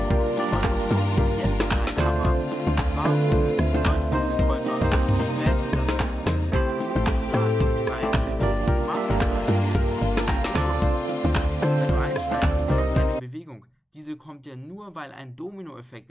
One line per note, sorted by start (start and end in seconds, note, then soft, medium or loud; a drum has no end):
0.00 1.96 G3 medium
0.00 0.31 A#3 medium
0.00 0.28 D4 medium
0.00 1.96 D4 medium
0.00 0.29 F4 medium
0.00 1.96 F4 medium
0.00 0.29 G4 medium
0.00 1.96 A#4 medium
0.00 0.30 D5 medium
0.00 0.50 D5 medium
0.00 downlifter medium
0.10 0.49 F4 loud
0.10 0.49 G4 medium
0.10 0.49 A#4 loud
0.10 kick loud
0.10 low conga medium
0.10 shaker medium
0.26 shaker medium
0.36 0.49 A#3 medium
0.36 0.50 D4 medium
0.36 0.50 F4 medium
0.36 0.51 G4 medium
0.36 0.51 D5 medium
0.36 open hi-hat medium
0.36 low bongo medium
0.36 shaker medium
0.52 0.87 G1 medium
0.52 1.37 A#3 medium
0.52 1.38 D4 medium
0.52 0.60 F4 medium
0.52 1.38 F4 medium
0.52 0.60 G4 medium
0.52 1.39 G4 medium
0.52 0.60 A#4 medium
0.52 1.39 A#4 medium
0.52 low bongo medium
0.52 shaker medium
0.64 kick loud
0.64 clap loud
0.64 high bongo medium
0.64 shaker medium
0.80 shaker medium
0.90 1.39 G2 loud
0.90 1.01 F4 medium
0.90 1.01 G4 medium
0.90 1.01 A#4 medium
0.90 open hi-hat medium
0.90 low bongo medium
0.90 shaker medium
1.07 shaker medium
1.17 1.56 F4 loud
1.17 1.56 G4 medium
1.17 1.56 A#4 loud
1.17 kick loud
1.17 high bongo medium
1.17 low conga medium
1.17 shaker medium
1.34 shaker medium
1.44 1.93 G1 medium
1.44 open hi-hat medium
1.44 shaker medium
1.60 1.67 F4 medium
1.60 1.67 G4 medium
1.60 1.68 A#4 medium
1.60 cross-stick loud
1.60 snare medium
1.60 low bongo medium
1.60 shaker medium
1.71 kick loud
1.71 clap loud
1.71 high bongo medium
1.71 shaker medium
1.87 snare medium
1.87 shaker medium
1.97 2.22 D2 loud
1.97 4.10 D3 medium
1.97 2.84 A3 loud
1.97 4.10 A3 medium
1.97 2.84 C4 medium
1.97 4.10 C4 medium
1.97 2.08 D4 medium
1.97 2.85 D4 medium
1.97 2.06 E4 medium
1.97 4.10 F4 medium
1.97 2.08 F4 medium
1.97 2.08 C5 medium
1.97 2.86 C5 loud
1.97 cross-stick loud
1.97 snare medium
1.97 open hi-hat medium
1.97 low conga medium
1.97 shaker loud
2.06 2.89 F4 medium
2.25 2.63 D4 loud
2.25 2.63 F4 medium
2.25 2.64 C5 loud
2.25 kick loud
2.25 low conga medium
2.25 shaker medium
2.41 shaker medium
2.52 open hi-hat medium
2.52 low bongo medium
2.52 shaker medium
2.67 3.01 D2 loud
2.67 2.74 D4 medium
2.67 2.74 F4 medium
2.67 2.75 C5 medium
2.67 low bongo medium
2.67 shaker medium
2.78 kick medium
2.78 clap loud
2.78 high bongo medium
2.78 shaker medium
2.94 shaker medium
3.04 3.53 D3 loud
3.04 3.58 A3 medium
3.04 3.59 C4 medium
3.04 3.15 D4 medium
3.04 3.59 D4 medium
3.04 3.15 F4 medium
3.04 3.60 F4 medium
3.04 3.62 A4 loud
3.04 3.60 B4 medium
3.04 3.15 C5 medium
3.04 cross-stick loud
3.04 open hi-hat medium
3.04 low bongo medium
3.04 shaker medium
3.21 shaker medium
3.32 3.70 D4 loud
3.32 3.71 F4 medium
3.32 3.71 C5 loud
3.32 kick loud
3.32 high bongo medium
3.32 low conga medium
3.32 shaker medium
3.48 shaker medium
3.58 3.83 D2 loud
3.58 4.15 E5 loud
3.58 cross-stick loud
3.58 open hi-hat medium
3.58 shaker medium
3.73 4.12 A3 medium
3.73 4.11 C4 medium
3.73 3.82 D4 medium
3.73 4.13 D4 medium
3.73 3.82 F4 medium
3.73 4.13 F4 medium
3.73 3.82 C5 medium
3.73 4.14 C5 medium
3.73 low bongo medium
3.73 shaker medium
3.85 4.14 D2 loud
3.85 kick loud
3.85 clap loud
3.85 high bongo medium
3.85 shaker medium
4.01 shaker medium
4.11 4.36 C2 loud
4.11 6.51 C3 medium
4.11 6.51 G3 medium
4.11 4.56 A#3 medium
4.11 6.51 A#3 medium
4.11 4.57 C4 medium
4.11 4.22 D#4 medium
4.11 6.51 D#4 medium
4.11 4.57 D#4 medium
4.11 4.58 G4 medium
4.11 4.23 A#4 medium
4.11 4.23 C5 medium
4.11 4.58 C5 medium
4.11 4.29 D#5 loud
4.11 open hi-hat medium
4.11 low conga medium
4.11 shaker loud
4.29 4.79 D#5 loud
4.39 4.78 D#4 loud
4.39 4.78 A#4 medium
4.39 4.78 C5 loud
4.39 kick loud
4.39 low conga medium
4.39 shaker medium
4.55 shaker medium
4.65 4.78 A#3 medium
4.65 4.78 C4 medium
4.65 4.79 D#4 medium
4.65 4.79 G4 medium
4.65 4.80 D#5 medium
4.65 open hi-hat medium
4.65 low bongo medium
4.65 shaker medium
4.80 5.21 C2 loud
4.80 5.66 A#3 medium
4.80 5.66 C4 medium
4.80 4.89 D#4 medium
4.80 5.67 D#4 medium
4.80 5.67 G4 medium
4.80 4.89 A#4 medium
4.80 4.89 C5 medium
4.80 5.68 C5 medium
4.80 mid tom medium
4.80 low bongo medium
4.80 shaker medium
4.92 kick medium
4.92 clap loud
4.92 high bongo medium
4.92 shaker medium
5.08 mid tom loud
5.08 shaker medium
5.19 5.68 C3 loud
5.19 5.30 D#4 medium
5.19 5.30 A#4 medium
5.19 5.30 C5 medium
5.19 open hi-hat medium
5.19 low bongo medium
5.19 shaker medium
5.35 high bongo medium
5.35 shaker medium
5.46 5.85 D#4 loud
5.46 5.85 A#4 medium
5.46 5.85 C5 loud
5.46 kick loud
5.46 high bongo medium
5.46 low conga medium
5.46 shaker medium
5.62 shaker medium
5.73 6.21 C2 loud
5.73 cross-stick medium
5.73 open hi-hat medium
5.73 shaker medium
5.88 5.96 D#4 medium
5.88 5.96 A#4 medium
5.88 5.96 C5 medium
5.88 cross-stick loud
5.88 snare medium
5.88 low bongo medium
5.88 shaker medium
6.00 kick loud
6.00 clap loud
6.00 high bongo medium
6.00 shaker medium
6.16 shaker medium
6.26 6.51 E2 loud
6.26 6.37 D#4 medium
6.26 6.37 A#4 medium
6.26 6.37 C5 medium
6.26 cross-stick loud
6.26 snare medium
6.26 open hi-hat medium
6.26 low conga medium
6.26 shaker loud
6.52 7.19 A3 loud
6.52 8.39 A3 medium
6.52 7.19 C4 medium
6.52 8.39 C4 medium
6.52 7.20 E4 medium
6.52 6.92 G4 loud
6.52 8.39 G4 medium
6.52 7.20 G4 medium
6.52 6.92 A4 medium
6.52 6.92 C5 loud
6.52 7.21 C5 loud
6.52 kick loud
6.52 low conga medium
6.52 shaker medium
6.69 shaker medium
6.80 open hi-hat medium
6.80 low bongo medium
6.80 shaker medium
6.95 7.30 A1 loud
6.95 7.03 G4 medium
6.95 7.03 A4 medium
6.95 7.03 C5 medium
6.95 low bongo medium
6.95 shaker medium
7.07 kick loud
7.07 clap medium
7.07 high bongo medium
7.07 shaker medium
7.23 shaker medium
7.32 7.89 A2 loud
7.32 7.87 A3 medium
7.32 7.87 C4 medium
7.32 7.88 E4 medium
7.32 7.44 G4 medium
7.32 7.88 G4 medium
7.32 7.44 A4 medium
7.32 7.90 A4 loud
7.32 7.44 C5 medium
7.32 7.89 C5 medium
7.32 cross-stick loud
7.32 open hi-hat medium
7.32 low bongo medium
7.32 shaker medium
7.50 shaker medium
7.60 7.99 G4 loud
7.60 7.99 A4 medium
7.60 7.99 C5 loud
7.60 kick loud
7.60 high bongo medium
7.60 low conga medium
7.60 shaker medium
7.77 shaker medium
7.87 8.11 A1 loud
7.87 8.44 E5 loud
7.87 cross-stick medium
7.87 open hi-hat medium
7.87 shaker medium
8.01 8.40 A3 medium
8.01 8.41 C4 medium
8.01 8.41 E4 medium
8.01 8.10 G4 medium
8.01 8.41 G4 medium
8.01 8.10 A4 medium
8.01 8.10 C5 medium
8.01 8.42 D5 medium
8.01 low bongo medium
8.01 shaker medium
8.14 8.38 A1 loud
8.14 kick loud
8.14 clap loud
8.14 high bongo medium
8.14 shaker medium
8.30 shaker medium
8.39 8.65 G1 loud
8.39 10.53 G3 medium
8.39 8.85 A#3 medium
8.39 10.53 A#3 medium
8.39 8.85 D4 medium
8.39 10.53 D4 medium
8.39 8.51 F4 medium
8.39 12.66 F4 medium
8.39 8.86 F4 medium
8.39 8.51 G4 medium
8.39 8.86 G4 medium
8.39 8.51 A#4 medium
8.39 8.57 D5 loud
8.39 8.87 D5 medium
8.39 open hi-hat medium
8.39 low conga medium
8.39 shaker loud
8.58 9.07 D5 medium
8.67 9.06 F4 loud
8.67 9.06 G4 medium
8.67 9.06 A#4 loud
8.67 kick loud
8.67 low conga medium
8.67 shaker medium
8.83 shaker medium
8.93 9.06 A#3 medium
8.93 9.07 D4 medium
8.93 9.07 F4 medium
8.93 9.08 G4 medium
8.93 9.08 E5 medium
8.93 open hi-hat medium
8.93 low bongo medium
8.93 shaker medium
9.09 9.44 G1 loud
9.09 9.94 A#3 medium
9.09 9.95 D4 medium
9.09 9.17 F4 medium
9.09 9.95 F4 medium
9.09 9.17 G4 medium
9.09 9.96 G4 medium
9.09 9.96 A4 medium
9.09 9.18 A#4 medium
9.09 low bongo medium
9.09 shaker medium
9.21 kick loud
9.21 clap medium
9.21 high bongo medium
9.21 shaker medium
9.37 shaker medium
9.48 9.96 G2 loud
9.48 9.58 F4 medium
9.48 9.58 G4 medium
9.48 9.58 A#4 medium
9.48 open hi-hat medium
9.48 low bongo medium
9.48 shaker medium
9.64 shaker medium
9.75 10.13 F4 loud
9.75 10.14 G4 medium
9.75 10.14 A#4 loud
9.75 kick loud
9.75 high bongo medium
9.75 low conga medium
9.75 shaker medium
9.91 shaker medium
10.02 10.50 G1 loud
10.02 open hi-hat medium
10.02 shaker medium
10.17 10.24 F4 medium
10.17 10.25 G4 medium
10.17 10.25 A#4 medium
10.17 10.28 F5 medium
10.17 10.28 A5 medium
10.17 cross-stick loud
10.17 snare medium
10.17 low bongo medium
10.17 shaker medium
10.28 10.44 G5 medium
10.28 10.44 A#5 medium
10.28 kick loud
10.28 clap loud
10.28 high bongo medium
10.28 shaker medium
10.44 10.70 A#5 medium
10.44 10.70 D6 medium
10.44 snare medium
10.44 shaker medium
10.54 10.79 D2 loud
10.54 12.67 D3 medium
10.54 12.67 A3 medium
10.54 11.41 C4 loud
10.54 12.67 C4 medium
10.54 11.42 D4 medium
10.54 10.65 D4 medium
10.54 10.65 F4 medium
10.54 11.42 F4 medium
10.54 11.42 A4 medium
10.54 10.65 C5 medium
10.54 11.43 D5 loud
10.54 cross-stick loud
10.54 snare medium
10.54 open hi-hat medium
10.54 low conga medium
10.54 shaker loud
10.82 11.21 D4 medium
10.82 11.21 F4 medium
10.82 11.21 C5 loud
10.82 kick loud
10.82 low conga medium
10.82 shaker medium
10.98 shaker medium
11.09 open hi-hat medium
11.09 low bongo medium
11.09 shaker medium
11.24 11.59 D2 loud
11.24 11.32 D4 medium
11.24 11.32 F4 medium
11.24 11.32 C5 medium
11.24 low bongo medium
11.24 shaker medium
11.35 kick loud
11.35 clap medium
11.35 high bongo medium
11.35 shaker medium
11.51 shaker medium
11.61 12.17 D3 loud
11.61 12.15 C4 medium
11.61 12.16 D4 medium
11.61 11.72 D4 medium
11.61 11.73 F4 medium
11.61 12.16 F4 medium
11.61 12.17 A4 medium
11.61 11.73 C5 medium
11.61 12.19 C5 loud
11.61 12.17 C5 medium
11.61 cross-stick loud
11.61 open hi-hat medium
11.61 low bongo medium
11.61 shaker medium
11.78 shaker medium
11.89 12.28 D4 loud
11.89 12.28 F4 medium
11.89 12.28 C5 loud
11.89 kick loud
11.89 high bongo medium
11.89 low conga medium
11.89 shaker medium
12.05 shaker medium
12.16 12.40 D2 medium
12.16 12.46 F5 loud
12.16 cross-stick medium
12.16 open hi-hat medium
12.16 shaker medium
12.30 12.67 C4 medium
12.30 12.69 D4 medium
12.30 12.39 D4 medium
12.30 12.39 F4 medium
12.30 12.70 F4 medium
12.30 12.70 A4 medium
12.30 12.39 C5 medium
12.30 12.71 D5 medium
12.30 low bongo medium
12.30 shaker medium
12.43 12.67 D2 loud
12.43 12.73 D5 loud
12.43 kick loud
12.43 clap loud
12.43 high bongo medium
12.43 shaker medium
12.58 shaker medium
12.68 12.94 C2 loud
12.68 13.20 C3 medium
12.68 13.20 G3 medium
12.68 13.20 A#3 medium
12.68 13.13 C4 medium
12.68 13.14 D#4 medium
12.68 12.79 D#4 medium
12.68 13.20 D#4 medium
12.68 13.14 G4 medium
12.68 12.80 A#4 medium
12.68 13.15 A#4 medium
12.68 12.80 C5 medium
12.68 12.78 D5 medium
12.68 13.20 D#5 loud
12.68 open hi-hat medium
12.68 low conga medium
12.68 shaker loud
12.78 13.18 D#5 medium
12.96 13.20 D#4 loud
12.96 13.20 A#4 medium
12.96 13.20 C5 loud
12.96 kick loud
12.96 low conga medium
12.96 shaker medium
13.12 shaker medium